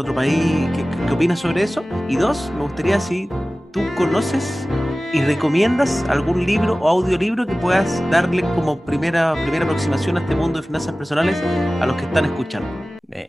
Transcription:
<<
  \new Staff \with { instrumentName = "Cello" } { \time 4/4 \key bes \major \tempo 4 = 129 d'16 ees'8 d'16 c'8. a16 bes8 c'4 a8~ | a8. g16 f4. r4. | e'16 f'8 e'16 d'8. c'16 d'8 e'4 c'8~ | c'8. bes16 a4. r4. |
c'16 ees'8 d'16 c'8. a8 r4. r16 | e'16 f'8 e'16 d'8. c'8 r4. r16 | d'16 ees'8 d'16 c'8. bes16 a4 g8 a8 | }
  \new Staff \with { instrumentName = "String section" } { \time 4/4 \key bes \major <bes c' d'>8 <bes c' d'>4. <bes c' d'>8 r8 <bes c' d'>8 r8 | <a c' f'>8 <a c' f'>4. <a c' f'>8 r8 <a c' f'>8 r8 | <bes c' e'>8 <bes c' e'>4. <bes c' e'>8 r8 <bes c' e'>8 r8 | <a c' f'>8 <a c' f'>4. <a c' f'>8 r8 <a c' f'>8 r8 |
<bes c' f'>8 <bes c' f'>4. <bes c' f'>8 r8 <bes c' f'>8 r8 | <bes c' e'>8 <bes c' e'>4. <bes c' e'>8 r8 <bes c' e'>8 r8 | <bes d' f'>8 <bes d' f'>4. <a ees' f'>8 r8 <a ees' f'>8 r8 | }
  \new Staff \with { instrumentName = "Grand piano" } { \clef bass \time 4/4 \key bes \major <bes,, bes, c f bes d'>8 <f,, f, c f bes d'>4. <bes,, bes, c f bes d'>8 r8 <f,, f, c f bes d'>8 r8 | <f, c f a f'>8 <c, c f a f'>4. <f, c f a f'>8 r8 <c, c f a f'>8 r8 | <c, c g bes e'>8 <g,, g, c g bes e'>4. <c, c g bes e'>8 r8 <g,, g, c g bes e'>8 r8 | <f, c f a f'>8 <c, c f a f'>4. <f, c f a f'>8 r8 <c, c f a f'>8 r8 |
<bes,, bes, c f bes f'>8 <f,, f, c f bes f'>4. <bes,, bes, c f bes f'>8 r8 <f,, f, c f bes f'>8 r8 | <c, c g bes e'>8 <g,, g, c g bes e'>4. <c, c g bes e'>8 r8 <g,, g, c g bes e'>8 r8 | <f, d f bes f'>8 <f, d f bes f'>4. <f, c f a ees'>8 r8 <c, c f a ees'>8 r8 | }
  \new Staff \with { instrumentName = "Double bass" } { \clef bass \time 4/4 \key bes \major bes,,8 f,,4. bes,,8 r8 f,,8 r8 | f,8 c,4. f,8 r8 c,8 r8 | c,8 g,,4. c,8 r8 g,,8 r8 | f,8 c,4. f,8 r8 c,8 r8 |
bes,,8 f,,4. bes,,8 r8 f,,8 r8 | c,8 g,,4. c,8 r8 g,,8 r8 | f,8 f,4. f,8 r8 c,8 r8 | }
>>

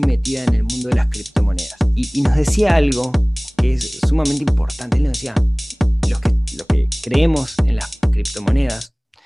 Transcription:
\new DrumStaff \with { instrumentName = "Drums" } \drummode { \time 4/4 \tempo 4 = 135 <hh bd>8 hho16 hho16 <hh bd>8 hho16 hh16 <hh bd>8 hho16 hh16 <hh bd>8 hho16 hh16 | <hh bd>8 hho16 hho16 <hh bd>8 <hho bd>16 hh16 <hh bd>8 hho16 hh16 <hh bd>8 hho16 hh16 | <hh bd>8 hho16 hho16 <hh bd>8 hho16 hh16 <hh bd>8 hho16 hh16 <hh bd>8 hho16 hh16 | <hh bd>8 hho16 hh16 <hh bd>8 <hho bd>16 hh16 <hh bd>8 hho16 hh16 <hh bd>8 hho16 hh16 |
<hh bd>8 hho16 hho16 <hh bd>8 hho16 hh16 <hh bd>8 hho16 hh16 <hh bd>8 hho16 hh16 | }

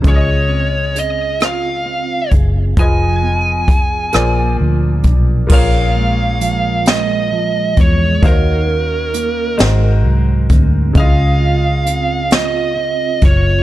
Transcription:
<<
  \new Staff \with { instrumentName = "Lead electric guitar" } { \time 6/8 \key bes \minor \tempo 4. = 44 des''4 ees''8 f''4 r8 | aes''2 r4 | f''4. ees''4 des''8 | bes'4. r4. |
f''4. ees''4 des''8 | }
  \new Staff \with { instrumentName = "Grand piano" } { \time 6/8 \key bes \minor <des aes f' aes' des'' ees''>2. | <f f' aes' ces'' ees''>4. <bes f' aes' c'' d''>4. | <bes f' aes' bes' des''>2. | <ees ees' ges' c'' des'' f''>4. <aes ees' ges' bes' c''>4. |
<des aes e' f' aes' ees''>2. | }
  \new Staff \with { instrumentName = "Clean electric guitar" } { \time 6/8 \key bes \minor <des aes'>8 c'8 aes'8 f'8 c'8 aes'8 | <f aes'>8 ces'8 aes'8 bes,8 f8 d'8 | <bes, des'>8 aes8 f8 aes8 f8 aes8 | <ees ges'>8 des'8 bes8 aes,8 ges8 c'8 |
<des aes'>8 f'8 c'8 f'8 c'8 f'8 | }
  \new Staff \with { instrumentName = "Fingered electric bass" } { \clef bass \time 6/8 \key bes \minor des,2~ des,8 ges,,8 | f,,4. bes,,8 d,8 ces,8 | bes,,2~ bes,,8 e,8 | ees,4. aes,,8 c,8 d,8 |
des,2~ des,8 ges,,8 | }
  \new DrumStaff \with { instrumentName = "Drums" } \drummode { \time 6/8 <hh bd>4 hh8 <hh ss>4 <hh bd>8 | <hh bd>4 <hh bd>8 <hh ss>4 <hh bd>8 | <cymc bd>4 hh8 <hh sn>4 <hh bd>8 | <hh bd>4 hh8 <hh sn>4 <hh bd>8 |
<hh bd>4 hh8 <hh sn>4 <hh bd>8 | }
>>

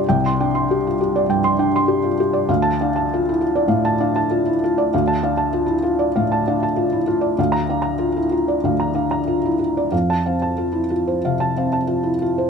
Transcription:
<<
  \new Staff \with { instrumentName = "Felt piano" } { \time 4/4 \key d \minor \tempo 4 = 98 << { r1 | r16 a''8 r2. r16 | r1 | r16 bes''8 r2. r16 |
r16 a''8 r2. r16 | } \\ { <d'' g''>16 c'''16 g''16 c'''16 g'16 f'16 g'16 d''16 g''16 c'''16 g''16 c'''16 g'16 f'16 g'16 d''16 | f''8 f''16 a''16 f'16 e'16 f'16 d''16 f''16 a''16 f''16 a''16 f'16 e'16 f'16 d''16 | f''16 a''16 f''16 a''16 f'16 e'16 f'16 d''16 f''16 a''16 f''16 a''16 f'16 e'16 f'16 d''16 | f''8 f''16 bes''16 f'16 e'16 f'16 d''16 f''16 bes''16 f''16 bes''16 f'16 e'16 f'16 d''16 |
f''8 f''16 a''16 f'16 e'16 f'16 c''16 f''16 a''16 f''16 a''16 f'16 e'16 f'16 c''16 | } >> }
  \new Staff \with { instrumentName = "Felt piano" } { \clef bass \time 4/4 \key d \minor c,8 d'4 r8 g,8 d'4 r8 | d,8 d'4 r8 a,8 d'4 r8 | d,8 d'4 r8 a,8 d'4 r8 | d,8 d'4 r8 d,8 d'4 r8 |
f,8 c'4 r8 c8 c'4 r8 | }
>>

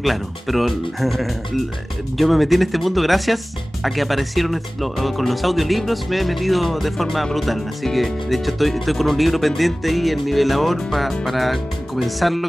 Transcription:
<<
  \new Staff \with { instrumentName = "Nylon-string guitar" } { \time 4/4 \key d \mixolydian \tempo 4 = 98 << { r1 | r1 | <b d' g'>8 <b d' g'>8. <b d' g'>8. <g d' e'>16 r16 <g d' e'>8 r16 <g d' e'>8 <a d' fis'>16~ | <a d' fis'>8 r16 <a d' fis'>8. <a d' fis'>16 r16 <b dis' fis'>16 r16 <b dis' fis'>8. <b dis' fis'>16 <b dis' fis'>16 r16 |
<g d' e'>8 r16 <g d' e'>16 <g d' e'>8 <g d' e'>8 <g a e'>16 r16 <g a e'>4 <g a e'>8 | } \\ { r1 | r1 | g4 d4 c4 g4 | d4 a,4 b,4 fis4 |
b,4 b,4 cis4 cis4 | } >> }
  \new Staff \with { instrumentName = "Upright bass" } { \clef bass \time 4/4 \key d \mixolydian e,8 r8 e,8. bes,,16 a,,4 a,,4 | d,8 r8 d,8. a,,16 a,,4 a,,4 | g,,8 r8 g,,8. b,,16 c,4 a,,4 | d,8 r8 d,8. a,,16 b,,4 fis,4 |
b,,8 r8 b,,8. b,,16 cis,4 e,4 | }
  \new DrumStaff \with { instrumentName = "Drums" } \drummode { \time 4/4 <hh bd ss>16 hh16 <hh ss>16 <hh bd>16 <hh bd ss>16 ss16 hh16 <hh bd ss>16 <hh bd>16 <hh ss>16 hh16 <hh bd ss>16 <hh bd ss>16 hh16 <hh ss>16 bd16 | <hh bd ss>16 hh16 <hh ss>16 bd16 <hh bd ss>16 ss16 hh16 <hh bd ss>16 <hh bd>16 <hh ss>16 hh16 <hh bd ss>16 <hh bd ss>16 hh16 <hh ss>16 bd16 | <hh bd ss>16 hh16 <hh ss>16 <hh bd>16 <hh bd ss>16 ss16 hh16 <hh bd ss>16 <hh bd>16 <hh ss>16 hh16 <hh bd ss>16 <hh bd ss>16 hh16 <hh ss>16 bd16 | <hh bd ss>16 hh16 <hh ss>16 bd16 <hh bd ss>16 ss16 hh16 <hh bd ss>16 <hh bd>16 <hh ss>16 hh16 <hh bd ss>16 <hh bd ss>16 hh16 <hh ss>16 bd16 |
<hh bd ss>16 hh16 <hh ss>16 <hh bd>16 <hh bd ss>16 ss16 hh16 <hh bd ss>16 <hh bd>16 <hh ss>16 hh16 <hh bd ss>16 <hh bd ss>16 hh16 <hh ss>16 bd16 | }
>>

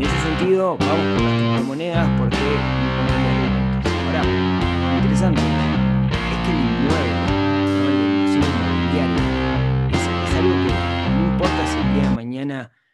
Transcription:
<<
  \new Staff \with { instrumentName = "Distorted electric guitar" } { \clef bass \time 4/4 \key g \dorian \tempo 4 = 79 <c g c'>8 r8 <g d' g'>8 <bes f' bes'>8 r8 <c g>8 <c g c'>4 | <c g c'>8 <c g>8 <f c' f'>8 <fis des' fis'>8 <f c' f'>8 <c g>8 <ees bes ees'>8 <c g>8 | <bes, f bes>4 <f c' f'>8 <g d' g'>4. <f c' f'>4 | <c g c'>8 <c g>8 <f c' f'>8 <fis des' fis'>8 <f c' f'>8 <c g>8 <ees bes ees'>8 <c g>8 | }
  \new Staff \with { instrumentName = "Fingered electric bass" } { \clef bass \time 4/4 \key g \dorian c,8 r8 g,8 bes,8 r8 c,8 c,4 | c,8 c,8 f,8 fis,8 f,8 c,8 ees,8 c,8 | bes,,4 f,8 g,4. f,4 | c,8 c,8 f,8 fis,8 f,8 c,8 ees,8 c,8 | }
  \new DrumStaff \with { instrumentName = "Drums" } \drummode { \time 4/4 <hho bd>4 <hho sn>8 bd8 hho4 <hho sn>4 | <hho bd>4 <hho sn>8 bd8 <hho bd>4 <hho sn>16 sn8. | <hho bd>4 <hho sn>8 bd8 hho4 <hho sn>4 | <hho bd>4 <hho sn>8 bd8 <hho bd>4 <hho sn>8. sn16 | }
>>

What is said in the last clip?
ese sentido, vamos por las criptomonedas porque y un montón de argumentos. Ahora, lo interesante es que el inmueble, ¿no? la inversión inmobiliaria, es, es algo que no importa si el día de mañana